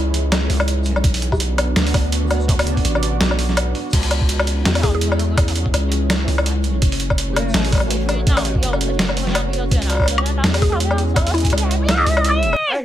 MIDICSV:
0, 0, Header, 1, 5, 480
1, 0, Start_track
1, 0, Tempo, 361446
1, 1380, Time_signature, 4, 2, 24, 8
1, 16688, End_track
2, 0, Start_track
2, 0, Title_t, "Synth pluck"
2, 0, Program_c, 0, 84
2, 0, Note_on_c, 0, 64, 93
2, 379, Note_off_c, 0, 64, 0
2, 6422, Note_on_c, 0, 68, 92
2, 6508, Note_off_c, 0, 68, 0
2, 6567, Note_on_c, 0, 68, 82
2, 6628, Note_off_c, 0, 68, 0
2, 14103, Note_on_c, 0, 68, 92
2, 14189, Note_off_c, 0, 68, 0
2, 14238, Note_on_c, 0, 68, 81
2, 14303, Note_off_c, 0, 68, 0
2, 15057, Note_on_c, 0, 64, 88
2, 15737, Note_off_c, 0, 64, 0
2, 16688, End_track
3, 0, Start_track
3, 0, Title_t, "Analog synth pad"
3, 0, Program_c, 1, 89
3, 0, Note_on_c, 1, 56, 66
3, 0, Note_on_c, 1, 61, 83
3, 0, Note_on_c, 1, 64, 75
3, 0, Note_on_c, 1, 73, 86
3, 1378, Note_off_c, 1, 56, 0
3, 1378, Note_off_c, 1, 73, 0
3, 1381, Note_on_c, 1, 59, 82
3, 1383, Note_off_c, 1, 61, 0
3, 1538, Note_on_c, 1, 62, 69
3, 1594, Note_on_c, 1, 66, 89
3, 2094, Note_off_c, 1, 64, 0
3, 3051, Note_on_c, 1, 74, 89
3, 5218, Note_off_c, 1, 74, 0
3, 5220, Note_off_c, 1, 62, 0
3, 5223, Note_on_c, 1, 56, 82
3, 5391, Note_on_c, 1, 64, 81
3, 5411, Note_on_c, 1, 61, 76
3, 6485, Note_off_c, 1, 66, 0
3, 6635, Note_on_c, 1, 73, 81
3, 6770, Note_off_c, 1, 59, 0
3, 9061, Note_off_c, 1, 56, 0
3, 9064, Note_on_c, 1, 57, 88
3, 9476, Note_on_c, 1, 66, 79
3, 10182, Note_off_c, 1, 64, 0
3, 12897, Note_on_c, 1, 56, 89
3, 12902, Note_off_c, 1, 57, 0
3, 14025, Note_on_c, 1, 64, 68
3, 14448, Note_off_c, 1, 66, 0
3, 16688, Note_off_c, 1, 56, 0
3, 16688, Note_off_c, 1, 61, 0
3, 16688, Note_off_c, 1, 64, 0
3, 16688, Note_off_c, 1, 73, 0
3, 16688, End_track
4, 0, Start_track
4, 0, Title_t, "808-style bass"
4, 0, Program_c, 2, 38
4, 0, Note_on_c, 2, 37, 96
4, 645, Note_off_c, 2, 37, 0
4, 661, Note_on_c, 2, 37, 101
4, 1364, Note_off_c, 2, 37, 0
4, 1382, Note_on_c, 2, 35, 99
4, 2324, Note_off_c, 2, 35, 0
4, 2341, Note_on_c, 2, 38, 95
4, 3764, Note_off_c, 2, 38, 0
4, 3781, Note_on_c, 2, 33, 97
4, 4244, Note_off_c, 2, 33, 0
4, 4263, Note_on_c, 2, 35, 99
4, 4965, Note_off_c, 2, 35, 0
4, 5220, Note_on_c, 2, 37, 101
4, 6163, Note_off_c, 2, 37, 0
4, 6181, Note_on_c, 2, 40, 97
4, 7604, Note_off_c, 2, 40, 0
4, 7618, Note_on_c, 2, 37, 103
4, 8322, Note_off_c, 2, 37, 0
4, 8335, Note_on_c, 2, 37, 103
4, 9041, Note_off_c, 2, 37, 0
4, 9059, Note_on_c, 2, 30, 103
4, 10003, Note_off_c, 2, 30, 0
4, 10019, Note_on_c, 2, 33, 96
4, 11443, Note_off_c, 2, 33, 0
4, 11462, Note_on_c, 2, 30, 98
4, 12885, Note_off_c, 2, 30, 0
4, 12900, Note_on_c, 2, 37, 99
4, 13844, Note_off_c, 2, 37, 0
4, 13859, Note_on_c, 2, 40, 98
4, 15283, Note_off_c, 2, 40, 0
4, 15299, Note_on_c, 2, 37, 103
4, 16003, Note_off_c, 2, 37, 0
4, 16022, Note_on_c, 2, 37, 102
4, 16688, Note_off_c, 2, 37, 0
4, 16688, End_track
5, 0, Start_track
5, 0, Title_t, "Drums"
5, 185, Note_on_c, 9, 42, 66
5, 318, Note_off_c, 9, 42, 0
5, 424, Note_on_c, 9, 38, 113
5, 424, Note_on_c, 9, 42, 75
5, 424, Note_on_c, 9, 77, 52
5, 557, Note_off_c, 9, 38, 0
5, 557, Note_off_c, 9, 42, 0
5, 557, Note_off_c, 9, 77, 0
5, 661, Note_on_c, 9, 46, 72
5, 794, Note_off_c, 9, 46, 0
5, 795, Note_on_c, 9, 77, 79
5, 900, Note_on_c, 9, 42, 72
5, 928, Note_off_c, 9, 77, 0
5, 1033, Note_off_c, 9, 42, 0
5, 1139, Note_on_c, 9, 42, 35
5, 1272, Note_off_c, 9, 42, 0
5, 1276, Note_on_c, 9, 77, 54
5, 1379, Note_on_c, 9, 36, 116
5, 1381, Note_on_c, 9, 42, 82
5, 1408, Note_off_c, 9, 77, 0
5, 1512, Note_off_c, 9, 36, 0
5, 1514, Note_off_c, 9, 42, 0
5, 1515, Note_on_c, 9, 46, 67
5, 1622, Note_on_c, 9, 42, 61
5, 1648, Note_off_c, 9, 46, 0
5, 1755, Note_off_c, 9, 42, 0
5, 1755, Note_on_c, 9, 36, 59
5, 1756, Note_on_c, 9, 77, 55
5, 1860, Note_on_c, 9, 42, 77
5, 1888, Note_off_c, 9, 36, 0
5, 1889, Note_off_c, 9, 77, 0
5, 1992, Note_off_c, 9, 42, 0
5, 2100, Note_on_c, 9, 42, 64
5, 2100, Note_on_c, 9, 77, 85
5, 2233, Note_off_c, 9, 42, 0
5, 2233, Note_off_c, 9, 77, 0
5, 2339, Note_on_c, 9, 38, 113
5, 2339, Note_on_c, 9, 42, 79
5, 2472, Note_off_c, 9, 38, 0
5, 2472, Note_off_c, 9, 42, 0
5, 2478, Note_on_c, 9, 46, 70
5, 2579, Note_off_c, 9, 46, 0
5, 2579, Note_on_c, 9, 36, 103
5, 2579, Note_on_c, 9, 46, 73
5, 2579, Note_on_c, 9, 77, 57
5, 2711, Note_off_c, 9, 36, 0
5, 2712, Note_off_c, 9, 46, 0
5, 2712, Note_off_c, 9, 77, 0
5, 2820, Note_on_c, 9, 42, 79
5, 2953, Note_off_c, 9, 42, 0
5, 3062, Note_on_c, 9, 42, 36
5, 3062, Note_on_c, 9, 77, 54
5, 3195, Note_off_c, 9, 42, 0
5, 3195, Note_off_c, 9, 77, 0
5, 3299, Note_on_c, 9, 36, 117
5, 3305, Note_on_c, 9, 42, 84
5, 3432, Note_off_c, 9, 36, 0
5, 3438, Note_off_c, 9, 42, 0
5, 3442, Note_on_c, 9, 46, 69
5, 3442, Note_on_c, 9, 77, 81
5, 3543, Note_on_c, 9, 42, 61
5, 3575, Note_off_c, 9, 46, 0
5, 3575, Note_off_c, 9, 77, 0
5, 3676, Note_off_c, 9, 42, 0
5, 3676, Note_on_c, 9, 36, 62
5, 3682, Note_on_c, 9, 46, 37
5, 3783, Note_on_c, 9, 42, 82
5, 3808, Note_off_c, 9, 36, 0
5, 3814, Note_off_c, 9, 46, 0
5, 3915, Note_off_c, 9, 42, 0
5, 3920, Note_on_c, 9, 77, 53
5, 4020, Note_on_c, 9, 42, 66
5, 4053, Note_off_c, 9, 77, 0
5, 4153, Note_off_c, 9, 42, 0
5, 4257, Note_on_c, 9, 38, 116
5, 4257, Note_on_c, 9, 42, 79
5, 4390, Note_off_c, 9, 38, 0
5, 4390, Note_off_c, 9, 42, 0
5, 4395, Note_on_c, 9, 77, 55
5, 4498, Note_on_c, 9, 46, 75
5, 4528, Note_off_c, 9, 77, 0
5, 4631, Note_off_c, 9, 46, 0
5, 4636, Note_on_c, 9, 38, 36
5, 4741, Note_on_c, 9, 42, 79
5, 4741, Note_on_c, 9, 77, 85
5, 4769, Note_off_c, 9, 38, 0
5, 4874, Note_off_c, 9, 42, 0
5, 4874, Note_off_c, 9, 77, 0
5, 4980, Note_on_c, 9, 46, 38
5, 5113, Note_off_c, 9, 46, 0
5, 5218, Note_on_c, 9, 36, 123
5, 5220, Note_on_c, 9, 42, 86
5, 5220, Note_on_c, 9, 49, 77
5, 5351, Note_off_c, 9, 36, 0
5, 5352, Note_on_c, 9, 46, 67
5, 5353, Note_off_c, 9, 42, 0
5, 5353, Note_off_c, 9, 49, 0
5, 5456, Note_on_c, 9, 42, 61
5, 5456, Note_on_c, 9, 77, 53
5, 5485, Note_off_c, 9, 46, 0
5, 5589, Note_off_c, 9, 42, 0
5, 5589, Note_off_c, 9, 77, 0
5, 5594, Note_on_c, 9, 36, 61
5, 5697, Note_on_c, 9, 42, 82
5, 5727, Note_off_c, 9, 36, 0
5, 5830, Note_off_c, 9, 42, 0
5, 5836, Note_on_c, 9, 77, 81
5, 5938, Note_on_c, 9, 42, 68
5, 5968, Note_off_c, 9, 77, 0
5, 6071, Note_off_c, 9, 42, 0
5, 6181, Note_on_c, 9, 38, 118
5, 6181, Note_on_c, 9, 42, 83
5, 6311, Note_on_c, 9, 46, 66
5, 6311, Note_on_c, 9, 77, 59
5, 6314, Note_off_c, 9, 38, 0
5, 6314, Note_off_c, 9, 42, 0
5, 6417, Note_on_c, 9, 36, 111
5, 6419, Note_off_c, 9, 46, 0
5, 6419, Note_on_c, 9, 46, 70
5, 6444, Note_off_c, 9, 77, 0
5, 6550, Note_off_c, 9, 36, 0
5, 6552, Note_off_c, 9, 46, 0
5, 6658, Note_on_c, 9, 42, 80
5, 6791, Note_off_c, 9, 42, 0
5, 6795, Note_on_c, 9, 77, 59
5, 6898, Note_on_c, 9, 42, 38
5, 6928, Note_off_c, 9, 77, 0
5, 7030, Note_off_c, 9, 42, 0
5, 7136, Note_on_c, 9, 36, 127
5, 7138, Note_on_c, 9, 42, 87
5, 7138, Note_on_c, 9, 77, 82
5, 7269, Note_off_c, 9, 36, 0
5, 7271, Note_off_c, 9, 42, 0
5, 7271, Note_off_c, 9, 77, 0
5, 7277, Note_on_c, 9, 46, 64
5, 7377, Note_on_c, 9, 42, 64
5, 7410, Note_off_c, 9, 46, 0
5, 7510, Note_off_c, 9, 42, 0
5, 7513, Note_on_c, 9, 36, 64
5, 7620, Note_on_c, 9, 42, 84
5, 7620, Note_on_c, 9, 77, 53
5, 7646, Note_off_c, 9, 36, 0
5, 7753, Note_off_c, 9, 42, 0
5, 7753, Note_off_c, 9, 77, 0
5, 7857, Note_on_c, 9, 42, 72
5, 7990, Note_off_c, 9, 42, 0
5, 8099, Note_on_c, 9, 38, 124
5, 8099, Note_on_c, 9, 42, 86
5, 8099, Note_on_c, 9, 77, 52
5, 8232, Note_off_c, 9, 38, 0
5, 8232, Note_off_c, 9, 42, 0
5, 8232, Note_off_c, 9, 77, 0
5, 8339, Note_on_c, 9, 46, 68
5, 8472, Note_off_c, 9, 46, 0
5, 8475, Note_on_c, 9, 77, 83
5, 8580, Note_on_c, 9, 42, 80
5, 8608, Note_off_c, 9, 77, 0
5, 8712, Note_off_c, 9, 42, 0
5, 8818, Note_on_c, 9, 42, 38
5, 8950, Note_off_c, 9, 42, 0
5, 9056, Note_on_c, 9, 42, 84
5, 9057, Note_on_c, 9, 36, 127
5, 9188, Note_off_c, 9, 42, 0
5, 9190, Note_off_c, 9, 36, 0
5, 9193, Note_on_c, 9, 46, 63
5, 9293, Note_on_c, 9, 42, 64
5, 9326, Note_off_c, 9, 46, 0
5, 9426, Note_off_c, 9, 42, 0
5, 9431, Note_on_c, 9, 77, 51
5, 9433, Note_on_c, 9, 36, 69
5, 9536, Note_on_c, 9, 42, 82
5, 9564, Note_off_c, 9, 77, 0
5, 9566, Note_off_c, 9, 36, 0
5, 9668, Note_off_c, 9, 42, 0
5, 9780, Note_on_c, 9, 42, 69
5, 9780, Note_on_c, 9, 77, 79
5, 9913, Note_off_c, 9, 42, 0
5, 9913, Note_off_c, 9, 77, 0
5, 10016, Note_on_c, 9, 38, 126
5, 10016, Note_on_c, 9, 42, 84
5, 10148, Note_off_c, 9, 38, 0
5, 10148, Note_off_c, 9, 42, 0
5, 10153, Note_on_c, 9, 46, 66
5, 10258, Note_off_c, 9, 46, 0
5, 10258, Note_on_c, 9, 36, 118
5, 10258, Note_on_c, 9, 46, 68
5, 10258, Note_on_c, 9, 77, 25
5, 10292, Note_off_c, 9, 77, 0
5, 10292, Note_on_c, 9, 77, 33
5, 10328, Note_off_c, 9, 77, 0
5, 10328, Note_on_c, 9, 77, 37
5, 10361, Note_off_c, 9, 77, 0
5, 10361, Note_on_c, 9, 77, 46
5, 10391, Note_off_c, 9, 36, 0
5, 10391, Note_off_c, 9, 46, 0
5, 10494, Note_off_c, 9, 77, 0
5, 10498, Note_on_c, 9, 42, 81
5, 10630, Note_off_c, 9, 42, 0
5, 10740, Note_on_c, 9, 42, 40
5, 10740, Note_on_c, 9, 77, 52
5, 10872, Note_off_c, 9, 42, 0
5, 10872, Note_off_c, 9, 77, 0
5, 10979, Note_on_c, 9, 36, 127
5, 10979, Note_on_c, 9, 42, 78
5, 11112, Note_off_c, 9, 36, 0
5, 11112, Note_off_c, 9, 42, 0
5, 11115, Note_on_c, 9, 46, 65
5, 11115, Note_on_c, 9, 77, 73
5, 11221, Note_on_c, 9, 42, 59
5, 11247, Note_off_c, 9, 46, 0
5, 11247, Note_off_c, 9, 77, 0
5, 11353, Note_off_c, 9, 42, 0
5, 11355, Note_on_c, 9, 36, 65
5, 11457, Note_on_c, 9, 42, 82
5, 11488, Note_off_c, 9, 36, 0
5, 11590, Note_off_c, 9, 42, 0
5, 11595, Note_on_c, 9, 77, 50
5, 11697, Note_on_c, 9, 42, 67
5, 11728, Note_off_c, 9, 77, 0
5, 11830, Note_off_c, 9, 42, 0
5, 11940, Note_on_c, 9, 38, 126
5, 11940, Note_on_c, 9, 42, 78
5, 12071, Note_on_c, 9, 77, 51
5, 12073, Note_off_c, 9, 38, 0
5, 12073, Note_off_c, 9, 42, 0
5, 12175, Note_on_c, 9, 46, 69
5, 12204, Note_off_c, 9, 77, 0
5, 12308, Note_off_c, 9, 46, 0
5, 12313, Note_on_c, 9, 38, 40
5, 12417, Note_on_c, 9, 42, 75
5, 12417, Note_on_c, 9, 77, 75
5, 12445, Note_off_c, 9, 38, 0
5, 12550, Note_off_c, 9, 42, 0
5, 12550, Note_off_c, 9, 77, 0
5, 12659, Note_on_c, 9, 42, 37
5, 12792, Note_off_c, 9, 42, 0
5, 12899, Note_on_c, 9, 36, 123
5, 12901, Note_on_c, 9, 42, 76
5, 13032, Note_off_c, 9, 36, 0
5, 13034, Note_off_c, 9, 42, 0
5, 13039, Note_on_c, 9, 46, 66
5, 13143, Note_on_c, 9, 42, 61
5, 13143, Note_on_c, 9, 77, 23
5, 13172, Note_off_c, 9, 46, 0
5, 13179, Note_off_c, 9, 77, 0
5, 13179, Note_on_c, 9, 77, 27
5, 13212, Note_off_c, 9, 77, 0
5, 13212, Note_on_c, 9, 77, 29
5, 13242, Note_off_c, 9, 77, 0
5, 13242, Note_on_c, 9, 77, 32
5, 13275, Note_off_c, 9, 42, 0
5, 13275, Note_on_c, 9, 36, 61
5, 13276, Note_off_c, 9, 77, 0
5, 13276, Note_on_c, 9, 77, 37
5, 13303, Note_off_c, 9, 77, 0
5, 13303, Note_on_c, 9, 77, 38
5, 13327, Note_off_c, 9, 77, 0
5, 13327, Note_on_c, 9, 77, 41
5, 13356, Note_off_c, 9, 77, 0
5, 13356, Note_on_c, 9, 77, 45
5, 13382, Note_on_c, 9, 42, 78
5, 13408, Note_off_c, 9, 36, 0
5, 13489, Note_off_c, 9, 77, 0
5, 13515, Note_off_c, 9, 42, 0
5, 13519, Note_on_c, 9, 77, 76
5, 13623, Note_on_c, 9, 42, 64
5, 13652, Note_off_c, 9, 77, 0
5, 13756, Note_off_c, 9, 42, 0
5, 13862, Note_on_c, 9, 38, 118
5, 13862, Note_on_c, 9, 42, 74
5, 13995, Note_off_c, 9, 38, 0
5, 13995, Note_off_c, 9, 42, 0
5, 13999, Note_on_c, 9, 46, 69
5, 13999, Note_on_c, 9, 77, 53
5, 14099, Note_on_c, 9, 36, 113
5, 14103, Note_off_c, 9, 46, 0
5, 14103, Note_on_c, 9, 46, 70
5, 14132, Note_off_c, 9, 77, 0
5, 14232, Note_off_c, 9, 36, 0
5, 14236, Note_off_c, 9, 46, 0
5, 14346, Note_on_c, 9, 42, 76
5, 14479, Note_off_c, 9, 42, 0
5, 14483, Note_on_c, 9, 77, 54
5, 14584, Note_on_c, 9, 42, 34
5, 14616, Note_off_c, 9, 77, 0
5, 14717, Note_off_c, 9, 42, 0
5, 14820, Note_on_c, 9, 36, 123
5, 14823, Note_on_c, 9, 42, 75
5, 14823, Note_on_c, 9, 77, 82
5, 14953, Note_off_c, 9, 36, 0
5, 14956, Note_off_c, 9, 42, 0
5, 14956, Note_off_c, 9, 77, 0
5, 14961, Note_on_c, 9, 46, 72
5, 15068, Note_on_c, 9, 42, 26
5, 15094, Note_off_c, 9, 46, 0
5, 15111, Note_off_c, 9, 42, 0
5, 15111, Note_on_c, 9, 42, 31
5, 15144, Note_off_c, 9, 42, 0
5, 15144, Note_on_c, 9, 42, 36
5, 15196, Note_on_c, 9, 36, 63
5, 15202, Note_off_c, 9, 42, 0
5, 15202, Note_on_c, 9, 42, 42
5, 15225, Note_off_c, 9, 42, 0
5, 15225, Note_on_c, 9, 42, 45
5, 15272, Note_off_c, 9, 42, 0
5, 15272, Note_on_c, 9, 42, 50
5, 15308, Note_on_c, 9, 77, 54
5, 15329, Note_off_c, 9, 36, 0
5, 15373, Note_off_c, 9, 42, 0
5, 15373, Note_on_c, 9, 42, 77
5, 15441, Note_off_c, 9, 77, 0
5, 15506, Note_off_c, 9, 42, 0
5, 15549, Note_on_c, 9, 42, 65
5, 15682, Note_off_c, 9, 42, 0
5, 15785, Note_on_c, 9, 38, 110
5, 15785, Note_on_c, 9, 42, 71
5, 15785, Note_on_c, 9, 77, 52
5, 15917, Note_off_c, 9, 38, 0
5, 15917, Note_off_c, 9, 42, 0
5, 15917, Note_off_c, 9, 77, 0
5, 16023, Note_on_c, 9, 46, 74
5, 16155, Note_off_c, 9, 46, 0
5, 16160, Note_on_c, 9, 77, 80
5, 16261, Note_on_c, 9, 42, 77
5, 16292, Note_off_c, 9, 77, 0
5, 16394, Note_off_c, 9, 42, 0
5, 16503, Note_on_c, 9, 42, 34
5, 16635, Note_off_c, 9, 42, 0
5, 16638, Note_on_c, 9, 77, 51
5, 16688, Note_off_c, 9, 77, 0
5, 16688, End_track
0, 0, End_of_file